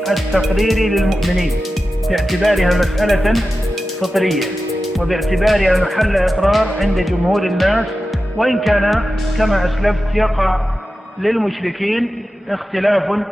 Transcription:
0.06 D#5, open hi-hat, shaker
0.17 D#4, kick, clap, open hi-hat, shaker
0.32 D#1, open hi-hat, shaker
0.44 D#1 A#4, claves, shaker
0.59 open hi-hat, shaker
0.70 D#1 D#4, kick, open hi-hat, shaker
0.97 D#1 D#5, shaker
1.12 F#4, claves, shaker
1.23 kick, clap, open hi-hat, shaker
1.38 open hi-hat
1.50 A#4, shaker
1.65 open hi-hat, shaker
1.77 D#1, kick, open hi-hat, claves, shaker
1.92 shaker
2.03 D#5, shaker
2.18 A#1 D#5, open hi-hat, shaker
2.30 D#4, kick, clap, open hi-hat, shaker
2.45 open hi-hat, claves, shaker
2.56 D#1 A#4, shaker
2.71 open hi-hat, shaker
2.83 D#4, kick, open hi-hat, shaker
2.98 open hi-hat, shaker
3.09 D#1 D#5, claves, shaker
3.25 F#4, shaker
3.36 kick, clap, open hi-hat, shaker
3.51 open hi-hat, shaker
3.63 A#4, shaker
3.78 open hi-hat, claves, shaker
3.89 open hi-hat, shaker
4.04 open hi-hat, shaker
4.16 A#4, shaker
4.31 D#4, open hi-hat, shaker
4.42 F#4, clap, open hi-hat, claves, shaker
4.57 open hi-hat, shaker
4.69 A#4, shaker
4.84 F#4, open hi-hat, shaker
4.95 D#1 D#4, kick, shaker
5.22 D#1 D#5, shaker
5.37 F#4, shaker
5.48 kick, clap, shaker
5.75 A#4, shaker
5.90 shaker
6.01 D#1, kick, shaker
6.16 shaker
6.28 D#5, shaker
6.43 A#1 D#5, shaker
6.54 D#4, kick, clap, shaker
6.70 shaker
6.81 D#1 A#4, shaker
6.96 shaker
7.07 D#4, kick, shaker
7.34 D#5, shaker
7.49 F#4, shaker
7.60 kick, clap, shaker
7.87 A#4, shaker
8.03 shaker
8.14 kick, shaker
8.29 shaker
8.40 D#5, shaker
8.55 D#5, shaker
8.67 D#4, kick, clap
8.82 shaker
8.93 D#1 D#4, kick, crash

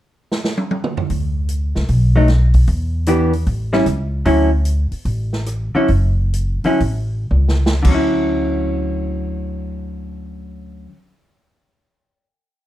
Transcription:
0.32 snare
0.44 snare
0.57 high tom
0.71 high tom
0.84 mid tom
0.97 floor tom
1.10 D2, kick, open hi-hat
1.49 closed hi-hat
1.75 C#2, snare
1.88 B1, kick, open hi-hat
2.16 F#3 A3 D#4
2.28 cross-stick, snare, closed hi-hat
2.54 kick, open hi-hat
2.67 E2, kick, open hi-hat
3.06 E3 B3 D4 G4, closed hi-hat
3.33 open hi-hat
3.46 A1, kick, open hi-hat
3.73 G3 C#4 E4, snare
3.86 C#2, cross-stick, closed hi-hat
4.25 D2 D3 F#3 C#4 E4, kick, open hi-hat
4.65 closed hi-hat
4.92 muted upright bass stroke, open hi-hat
5.05 A1, kick, open hi-hat
5.33 snare
5.46 cross-stick, closed hi-hat
5.75 D3 F#3 C#4 E4, muted upright bass stroke
5.88 F#1, kick, open hi-hat
6.33 closed hi-hat
6.64 D3 F#3 C#4 E4, muted upright bass stroke, open hi-hat
6.80 A1, kick, open hi-hat
7.31 C#2, mid tom
7.48 snare
7.66 snare
7.83 D2 D3, kick, crash
7.87 F#3 C#4
7.94 E4

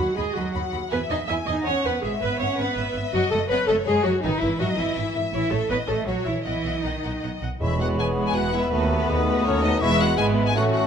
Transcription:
Already playing: F#5
0.00 F#3 F#4
0.17 D#2 G#3 G#4 D#5 B5
0.36 D#2 F#3 F#4 B5
0.54 D#2 F#5 B5
0.73 D#2 B5
0.91 E2 B3 B4 E5 G#5
1.10 E2 D#4 D#5 G#5
1.28 E2 E4 E5 G#5
1.47 E2 D#4 D#5 G#5
1.65 E2 C#4 C#5 F#5 G#5
1.84 E2 B3 B4 G#5
2.03 G#1 G#3 G#4 E5
2.22 G#1 B3 B4 E5
2.40 G#1 C#4 C#5 E5 F#5
2.58 G#1 B3 B4 E5
2.76 G#1 E5
2.94 G#1 E5
3.13 F#1 F#3 F#4 D#5
3.31 F#1 A3 A4 D#5
3.49 F#1 B3 B4 C#5 D#5
3.68 F#1 A3 A4 D#5
3.87 F#1 G#3 G#4 D#5
4.04 F#1 F#3 F#4 D#5
4.23 G#1 D#3 D#4 B4 E5
4.41 G#1 E3 E4 E5
4.60 G#1 F#3 F#4 D#5 E5
4.78 G#1 E3 E4 E5
4.97 G#1 E5
5.15 G#1 E5
5.33 A1 E3 E4 C#5
5.50 A1 A3 A4 C#5
5.69 A1 B3 B4 C#5 D#5
5.86 A1 A3 A4 C#5
6.07 A#1 F#3 F#4 C#5 E5
6.25 A#1 E3 E4 E5
6.45 B1 E3 E4 D#5 F#5
6.65 B1 F#5
6.84 B1 D#3 D#4 F#5
7.03 B1 F#5
7.22 B1 F#5
7.42 B1 F#5
7.60 E1 E2 G#3 B3 E4 C#5 E5 B5
7.79 G#3 B3 E4 F#4 F#5
7.97 E1 E2 B3 G#4 G#5
8.17 G#3 B3 E4
8.26 G#4 G#5
8.34 E1 E2 F#4 B4 F#5
8.53 G#3 B3 E4 E5
8.71 D#2 A3 B3 F#4 B4
8.90 A3 B3 F#4
9.09 D#2 G#3 D#6
9.27 A3 B3 F#4
9.45 D#2 F#3 C#4 A4 C#5
9.62 A3 B3 D#4 F#4 D#5
9.81 E1 E2 G#3 B3 E4 B4 E5 C#6
10.00 F#4 F#5
10.17 G#1 G#2 G#3 B3 E4 G#4 B4 G#5 B5
10.46 G#4 G#5
10.55 A1 A2 A3 C#4 F#4 C#5 F#5 C#6
10.73 F#4 F#5

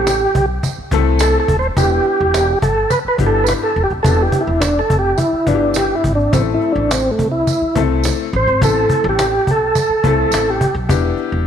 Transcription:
Already playing: A1 A3 C4 E4 G4 A4
0.07 cajon slap, tambourine
0.35 B1, cajon bass
0.63 cajon bass, cajon slap, tambourine
0.78 muted upright bass stroke
0.91 C2 A3 C4 E4 A4, cajon bass
1.19 A4, cajon slap, tambourine
1.40 A4
1.48 D#1, cajon bass
1.59 C5, cajon slap
1.77 E1 B3 D4 E4 G4, cajon bass, tambourine
2.04 cajon slap
2.20 E1
2.34 cajon slap, tambourine
2.62 G1 A4, cajon bass
2.90 B4, cajon bass, cajon slap, tambourine
3.05 B4, muted upright bass stroke
3.18 G1 B3 D4 E4 G4, cajon bass
3.26 A4
3.44 B4, tambourine
3.48 cajon slap
3.63 A4
3.76 E1, cajon slap
3.84 G4
3.90 D#1, cajon slap
4.03 E1 B3 D4 E4 G4 A4, cajon bass, tambourine
4.22 G4
4.32 cajon bass
4.41 E4
4.47 E1
4.61 D4, cajon slap, tambourine
4.79 A4
4.90 F1, cajon bass, cajon slap
4.99 G4
5.18 E4, cajon bass, cajon slap, tambourine
5.33 muted upright bass stroke
5.46 G1 B3 D4 E4 F4, cajon bass
5.55 G4
5.74 G4, cajon slap, tambourine
5.95 E4
6.04 G#1, cajon bass
6.15 D4
6.19 cajon slap
6.33 A1 A3 C4 E4 A4, cajon bass, tambourine
6.54 E4
6.61 cajon slap
6.72 A1 D4
6.91 C4, cajon slap, tambourine
7.11 A3
7.19 C2, cajon bass
7.32 E4
7.47 cajon bass, cajon slap, tambourine
7.61 muted upright bass stroke
7.75 C2 A3 C4 E4 A4, cajon bass
8.04 cajon slap, tambourine
8.33 A1 C5, cajon slap
8.47 G#1, cajon slap
8.61 A1 A3 B3 E4 A4, cajon bass, tambourine
8.68 C4
8.90 cajon bass
9.04 A1
9.09 G4
9.19 cajon slap, tambourine
9.47 B1 A4, cajon bass
9.75 cajon bass, cajon slap, tambourine
9.89 muted upright bass stroke
10.04 C2 A3 C4 E4 A4, cajon bass
10.08 A4
10.31 A1, cajon slap, tambourine
10.50 G4
10.61 cajon bass
10.74 B1, cajon slap
10.89 E1 B3 D4 E4 G4, cajon bass, tambourine
11.17 cajon slap
11.32 E1

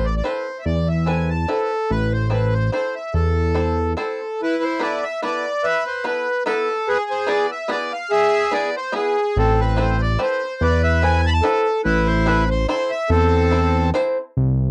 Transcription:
Already playing: A1
0.05 D5
0.17 D5
0.24 C4 E4 A4 B4 C5
0.59 E5
0.65 E2 D5
0.88 E5
1.06 C4 E4 A4 B4 G#5
1.29 A5
1.48 C4 E4 A4 B4
1.90 A1 B4
2.12 C5
2.30 C4 E4 A4 B4 C5
2.53 C5
2.72 C4 E4 A4 C5
2.95 E5
3.14 E2 A4
3.55 C4 E4 A4 C5
3.97 C4 E4 A4 C5
4.42 E4 B4
4.63 C5
4.79 B3 E4 A4 B4 D5
5.03 E5
5.22 B3 E4 A4 B4 D5
5.64 B4 E5
5.87 C5
6.04 B3 E4 A4 B4
6.46 B3 E4 A4 B4
6.88 G#4 B4
7.10 C5
7.27 B3 E4 G#4 B4 D5
7.51 E5
7.68 B3 E4 G#4 B4 D5
7.92 F5
8.10 G#4 E5
8.51 B3 E4 G#4 B4 D5
8.76 C5
8.92 B3 E4 G#4 B4
9.36 A1 C4 A4
9.60 B4
9.77 C4 E4 A4 B4 C5
10.02 D5
10.19 C4 E4 A4 B4 C5
10.61 E2 B4 D5
10.84 E5
11.02 C4 E4 A4 B4 G#5
11.25 A5 B5
11.33 A5
11.42 C4 E4 A4 B4
11.85 A1 E4 B4
12.07 C5
12.26 C4 E4 A4 B4 C5
12.50 C5
12.68 C4 E4 A4 C5
12.90 E5
13.10 E2 C4 A4
13.51 C4 E4 A4 C5
13.94 C4 E4 A4 C5
14.37 C2

